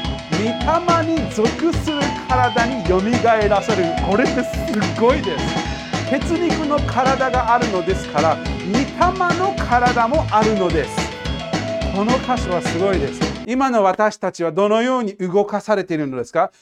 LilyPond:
<<
  \new Staff \with { instrumentName = "Clean electric guitar" } { \time 4/4 \key e \major \tempo 4 = 214 b''8 gis''8 fis''8 gis''8 fis''8 e''8 fis''8 e''8 | cis''8 b'4 r4 b''8 a''8 g''8 | a''8 g''8 e''8 g''8 e''8 b'8 e''8 e''8 | r8 cis''8 e''8 fis''8 gis''8 e''4.~ |
e''8 r2 b''8 gis''8 gis''8 | r4. cis''8 b'8 gis'4 b'8 | cis''8 e''8 fis''8 e''8 e''4 cis''8 cis''8 | b'4. b'8 gis'4. r8 |
r1 | r4. cis''8 b'8 a'4 b'8 | cis''8 e''8 fis''8 e''8 e''4 cis''8 cis''8 | b'4. b'8 gis'4. r8 | }
  \new Staff \with { instrumentName = "Steel-string acoustic guitar" } { \time 4/4 \key e \major << { r4 <e gis b e'>8 <b e'>8 r2 | r4 <fis b dis' fis'>8 <dis' fis'>8 r4 <fis b dis' fis'>8 <dis' fis'>8 | r4 <e a cis' e'>8 <cis' e'>8 r2 | r4 <e gis b e'>8 <b e'>8 r4 <e gis b e'>4 |
r4 <e gis b e'>8 <b e'>8 r4 <e gis b e'>8 <b e'>8 | r4 <e gis b e'>8 <b e'>8 r4 <e gis b e'>8 <b e'>8 | r4 <e a cis' e'>8 <cis' e'>8 r4 <e a cis' e'>8 <cis' e'>8 | r4 <e gis b e'>8 <b e'>8 r4 <e gis b e'>8 <b e'>8 |
r4 <e gis b e'>8 <b e'>8 r2 | r4 <e a cis' e'>8 <cis' e'>8 r2 | r4 <e gis b e'>4 r4 <e gis b e'>8 <b e'>8 | r4 <e gis b e'>8 <b e'>8 r4 <e gis b e'>8 <b e'>8 | } \\ { e,2 r4 a,4 | b,2 fis,2 | a,2 gis,4 fis,4 | e,2 b,2 |
e,2 b,2 | e,2 b,2 | a,2 e,2 | e,2 b,2 |
e,2 fis,4 gis,4 | a,2 gis,4 fis,4 | e,2 b,2 | e,2 b,2 | } >> }
  \new Staff \with { instrumentName = "Upright bass" } { \clef bass \time 4/4 \key e \major e,,8 r8 gis,,8 r8 b,,8 r8 a,,8 r8 | b,,8 r8 dis,8 r8 fis,8 r8 b,,8 r8 | a,,8 r8 cis,8 r8 e,8 r8 fis,8 r8 | e,,8 r8 gis,,8 r8 b,,8 r8 cis,8 r8 |
e,,8 r8 gis,,8 r8 b,,8 r8 cis,8 r8 | e,,8 r8 gis,,8 r8 b,,8 r8 cis,8 r8 | a,,8 r8 cis,8 r8 e,8 r8 dis,8 r8 | e,,8 r8 gis,,8 r8 b,,8 r8 cis,8 r8 |
e,,8 r8 gis,,8 r8 b,,8 r8 cis,8 r8 | a,,8 r8 cis,8 r8 e,8 r8 d,8 r8 | e,,8 r8 gis,,8 r8 b,,8 r8 cis,8 r8 | e,,8 r8 gis,,8 r8 b,,8 r8 cis,8 r8 | }
  \new DrumStaff \with { instrumentName = "Drums" } \drummode { \time 4/4 <bd cymr>8 cymr8 <cymr sn>8 cymr8 <bd cymr>8 cymr8 <cymr sn>8 cymr8 | <bd cymr>8 cymr8 <cymr sn>8 cymr8 <bd cymr sn>8 cymr8 <cymr sn>8 cymr8 | <bd cymr>8 cymr8 <cymr sn>8 cymr8 <bd cymr sn>8 cymr8 <cymr sn>8 cymr8 | <bd cymr>8 cymr8 <cymr sn>8 <cymr sn>8 <bd cymr>8 cymr8 <cymr sn>8 cymr8 |
<bd cymr>8 cymr8 <cymr sn>8 cymr8 <bd cymr>8 cymr8 \tuplet 3/2 { sn8 sn8 sn8 } | <cymc bd>8 cymr8 <cymr sn>8 cymr8 <bd cymr>8 cymr8 <cymr sn>8 cymr8 | <bd cymr>8 cymr8 <cymr sn>8 <cymr sn>8 <bd cymr>8 cymr8 <cymr sn>8 cymr8 | <bd cymr>8 cymr8 <cymr sn>8 cymr8 <bd cymr>8 cymr8 <cymr sn>8 cymr8 |
<bd cymr>8 cymr8 <cymr sn>8 <cymr sn>8 <bd cymr>8 <bd cymr>8 <cymr sn>8 cymr8 | <bd cymr>8 cymr8 <cymr sn>8 cymr8 <bd cymr>8 cymr8 <cymr sn>8 cymr8 | <bd cymr>8 cymr8 <cymr sn>8 <cymr sn>8 <bd cymr>8 cymr8 <cymr sn>8 cymr8 | <bd cymr>8 cymr8 <cymr sn>8 cymr8 <bd cymr>8 cymr8 <cymr sn>8 cymr8 | }
>>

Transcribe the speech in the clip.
御霊に属する体によみがえらせる。これってすごいです。血肉の体があるのですから、御霊の体もあるのです。この箇所はすごいです。今の私たちはどのように動かされているのですか？